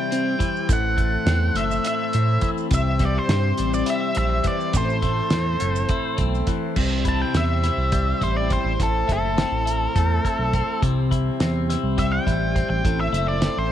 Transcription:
Already playing: clean electric guitar C3 E3 G3 C4 E4, transistor combo organ E3 G3 C4 G4 C5, lead electric guitar G5
0.11 analog synth bass C3, clean electric guitar C4, closed hi-hat
0.39 clean electric guitar E3, kick, closed hi-hat, maracas
0.56 maracas
0.68 analog synth bass A1, clean electric guitar A2, transistor combo organ A3 A4, kick, closed hi-hat, maracas
0.73 lead electric guitar F#5
0.97 clean electric guitar A3, kick, closed hi-hat
1.26 analog synth bass E2, clean electric guitar C4, snare, closed hi-hat
1.54 analog synth bass F#1, clean electric guitar A3, lead electric guitar E5, closed hi-hat
1.71 maracas
1.84 clean electric guitar E4, lead electric guitar E5, closed hi-hat
2.13 analog synth bass A2, clean electric guitar C4, closed hi-hat
2.41 clean electric guitar E3, kick, closed hi-hat, maracas
2.58 maracas
2.71 analog synth bass C2, clean electric guitar C3, transistor combo organ E3 G3 G4 C5, lead electric guitar E5, kick, closed hi-hat, maracas
2.99 clean electric guitar G3, kick, snare, closed hi-hat
3.05 lead electric guitar D5
3.18 lead electric guitar C5
3.28 analog synth bass G2, clean electric guitar C4, lead electric guitar C5, snare, closed hi-hat
3.58 analog synth bass A1, clean electric guitar G3, closed hi-hat
3.74 lead electric guitar D5, maracas
3.86 clean electric guitar E4, lead electric guitar E5, closed hi-hat
4.15 analog synth bass A#1, clean electric guitar C4, lead electric guitar E5, closed hi-hat
4.44 clean electric guitar E3, lead electric guitar D5, kick, closed hi-hat, maracas
4.61 maracas
4.73 analog synth bass A1, clean electric guitar A2, transistor combo organ A3 A4, lead electric guitar C5, kick, closed hi-hat, maracas
4.90 maracas
5.02 clean electric guitar A3, kick, closed hi-hat
5.30 analog synth bass E2, clean electric guitar C4, snare, closed hi-hat
5.60 analog synth bass F#1, clean electric guitar A3, closed hi-hat
5.76 maracas
5.89 clean electric guitar E4, kick, closed hi-hat
6.17 analog synth bass B1, clean electric guitar C4, kick, closed hi-hat
6.35 maracas
6.47 clean electric guitar E3, kick, closed hi-hat, maracas
6.76 analog synth bass C2, clean electric guitar C3, transistor combo organ E3 G3 C4 G4 C5, kick, crash
7.05 clean electric guitar E4, lead electric guitar A5, kick, closed hi-hat
7.22 lead electric guitar G5
7.34 analog synth bass E2, clean electric guitar C4, lead electric guitar E5, snare, closed hi-hat
7.63 clean electric guitar E4, snare, closed hi-hat
7.77 analog synth bass C2
7.92 clean electric guitar G3, kick, closed hi-hat
8.21 analog synth bass A1, clean electric guitar E4, lead electric guitar C5, kick, closed hi-hat
8.37 lead electric guitar D5
8.50 clean electric guitar C4, lead electric guitar C5, kick, closed hi-hat
8.64 analog synth bass A1
8.79 analog synth bass A1, clean electric guitar A2, transistor combo organ E3 A3 A4, lead electric guitar A4, kick, closed hi-hat
9.08 analog synth bass F#1, clean electric guitar E4, kick, closed hi-hat
9.13 lead electric guitar A4
9.37 clean electric guitar C4, snare, closed hi-hat
9.51 analog synth bass A1
9.66 clean electric guitar E4, closed hi-hat
9.96 analog synth bass E2, clean electric guitar A3, kick, closed hi-hat
10.25 clean electric guitar E4, kick, closed hi-hat
10.39 analog synth bass B1
10.53 clean electric guitar C4, kick, closed hi-hat
10.81 analog synth bass C2, clean electric guitar C3, transistor combo organ G3 G4, kick, closed hi-hat
11.11 clean electric guitar E4, kick, closed hi-hat
11.40 analog synth bass E2, clean electric guitar C4, snare, closed hi-hat
11.70 clean electric guitar E4, snare, closed hi-hat
11.83 analog synth bass C2
11.97 clean electric guitar G3, lead electric guitar E5, kick, closed hi-hat
12.12 lead electric guitar G5
12.27 analog synth bass A1, clean electric guitar E4, kick, closed hi-hat
12.55 clean electric guitar C4, kick, closed hi-hat
12.70 analog synth bass A1, lead electric guitar G5
12.84 analog synth bass A1, clean electric guitar A2, transistor combo organ A3 C4 A4, kick, closed hi-hat
13.01 lead electric guitar E5
13.12 analog synth bass F#1, clean electric guitar E4, closed hi-hat
13.28 lead electric guitar D5
13.41 clean electric guitar C4, snare, closed hi-hat
13.57 analog synth bass A1, lead electric guitar C5

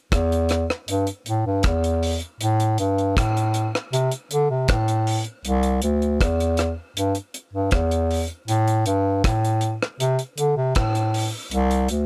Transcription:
0.12 bass clarinet E2, kick, cross-stick, closed hi-hat
0.32 closed hi-hat
0.49 cross-stick, closed hi-hat
0.70 cross-stick
0.88 bass clarinet G2, closed hi-hat
1.07 closed hi-hat
1.26 bass clarinet A2, closed hi-hat
1.46 bass clarinet G2
1.63 bass clarinet E2, kick, cross-stick, closed hi-hat
1.84 closed hi-hat
2.03 open hi-hat
2.20 closed hi-hat
2.40 bass clarinet A2, closed hi-hat
2.60 closed hi-hat
2.78 bass clarinet G2, closed hi-hat
2.98 closed hi-hat
3.17 bass clarinet A2, kick, cross-stick, closed hi-hat
3.37 closed hi-hat
3.54 closed hi-hat
3.75 cross-stick
3.93 bass clarinet C3, closed hi-hat
4.12 closed hi-hat
4.31 bass clarinet D3, closed hi-hat
4.50 bass clarinet C3
4.68 bass clarinet A2, kick, cross-stick, closed hi-hat
4.88 closed hi-hat
5.07 open hi-hat
5.24 closed hi-hat
5.45 bass clarinet C2, closed hi-hat
5.63 closed hi-hat
5.82 bass clarinet D2, closed hi-hat
6.02 closed hi-hat
6.21 bass clarinet E2, kick, cross-stick, closed hi-hat
6.40 closed hi-hat
6.57 cross-stick, closed hi-hat
6.96 bass clarinet G2, closed hi-hat
7.15 closed hi-hat
7.34 closed hi-hat
7.53 bass clarinet G2
7.71 bass clarinet E2, kick, cross-stick, closed hi-hat
7.91 closed hi-hat
8.11 open hi-hat
8.28 closed hi-hat
8.47 bass clarinet A2, closed hi-hat
8.68 closed hi-hat
8.86 bass clarinet G2, closed hi-hat
9.24 bass clarinet A2, kick, cross-stick, closed hi-hat
9.45 closed hi-hat
9.61 closed hi-hat
9.82 cross-stick
10.00 bass clarinet C3, closed hi-hat
10.19 closed hi-hat
10.38 bass clarinet D3, closed hi-hat
10.57 bass clarinet C3
10.75 bass clarinet A2, kick, cross-stick, closed hi-hat
10.95 closed hi-hat
11.14 open hi-hat
11.51 bass clarinet C2, closed hi-hat
11.71 closed hi-hat
11.88 bass clarinet D2, closed hi-hat

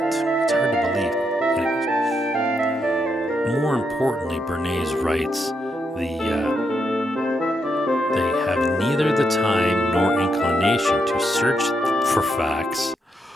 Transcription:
Already playing: french horn E4
0.01 bassoon D3, flute F5, clarinet F5, oboe A5
0.25 flute E5, clarinet E5
0.48 bassoon A#2, french horn D4, flute D5, clarinet D5, oboe A#5
0.71 flute F5, clarinet F5
0.83 flute E5, clarinet E5
0.93 bassoon G2, french horn F4, flute D5, clarinet D5, oboe A#5
1.40 bassoon C3, french horn E4, clarinet E5, flute E5
1.65 flute G5, clarinet G5
1.87 bassoon A#2, french horn D4, oboe G5, clarinet A5, flute A5
2.11 clarinet G5, flute G5
2.34 bassoon A2, french horn C4, flute F5, clarinet F5, oboe A5
2.58 flute E5, clarinet E5
2.80 bassoon F2, french horn E4, flute D5, clarinet D5, oboe A5
3.05 flute C5, clarinet C5
3.28 bassoon A#2, french horn D4, flute A#4, clarinet A#4, oboe A#5
3.51 flute A4, clarinet A4
3.63 flute G4, clarinet G4
3.75 bassoon D3, flute F4, clarinet F4, oboe A#5
3.99 clarinet A4, flute A4
4.11 flute A#4, clarinet A#4
4.24 bassoon C3, french horn C4, flute G4, clarinet G4, oboe C6
4.73 bassoon C2, french horn A#3
4.98 french horn C4
5.22 bassoon C3, french horn D4, oboe G5
5.46 french horn C4
5.72 bassoon E3, french horn E4
5.97 french horn C4
6.19 bassoon A2, french horn A3, clarinet D4, oboe A4, flute A4
6.44 bassoon C3, french horn C4, oboe C5, flute C5
6.56 bassoon A#2, french horn A#3, oboe A#4, flute A#4
6.69 bassoon A2, french horn A3, clarinet C4, flute A4, oboe A4
7.16 bassoon C3, french horn C4, clarinet A4, oboe C5, flute C5
7.39 bassoon E3, french horn E4, oboe E5, flute E5
7.63 bassoon D3, french horn D4, clarinet F4, flute D5, oboe D5
7.87 bassoon C3, french horn C4, oboe C5, flute C5
8.10 bassoon C3, french horn C4, clarinet A4, oboe C5, flute C5
8.33 bassoon D3, french horn D4, oboe D5, flute D5
8.56 bassoon C3, french horn C4, clarinet G4, oboe C5, flute C5
8.78 bassoon A#2, french horn A#3, oboe A#4, flute A#4
9.00 bassoon A2, french horn A3, clarinet F4, oboe A4, flute A4
9.50 clarinet F4
9.94 bassoon A#2, french horn D4, clarinet D4, oboe F5, flute G5
10.16 french horn D4, oboe D5, flute G5
10.39 bassoon A#2, french horn D4, clarinet G4, oboe E5, flute G5
10.63 french horn D4, oboe F5, flute G5
10.85 bassoon A#2, french horn D4, oboe D5, flute G5
11.10 french horn D4, oboe C5, flute G5
11.23 oboe A#4
11.34 bassoon A#2, french horn D4, clarinet F4, oboe A#4, flute G5
11.58 french horn D4, oboe D5, flute G5
11.81 bassoon C3, french horn E4, clarinet E4, oboe D5, flute G5
12.06 french horn E4, flute G5
12.29 bassoon C3, french horn E4, oboe C5, flute G5
12.53 french horn G4, flute G5
12.66 french horn F4
12.77 bassoon C3, french horn E4, flute G5

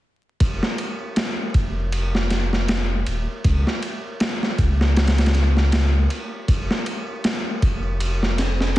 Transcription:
0.40 sub bass F1, kick, ride
0.63 snare
0.78 ride
1.16 snare, ride
1.54 sub bass F1, kick, ride
1.92 ride
2.15 snare
2.30 snare, ride
2.53 snare
2.68 snare, ride
3.07 sub bass D#1, ride
3.44 sub bass C#2, kick, ride
3.67 snare
3.82 ride
4.20 snare, ride
4.43 snare
4.59 sub bass C#2, kick, ride
4.81 snare
4.97 snare, ride
5.08 snare, ride
5.18 snare, ride
5.26 snare, ride
5.35 snare, ride
5.57 snare
5.72 snare, ride
6.10 ride
6.48 sub bass F1, kick, ride
6.71 snare
6.86 ride
7.24 snare, ride
7.62 sub bass F1, kick, ride
8.00 ride
8.23 snare
8.38 snare, ride
8.61 snare

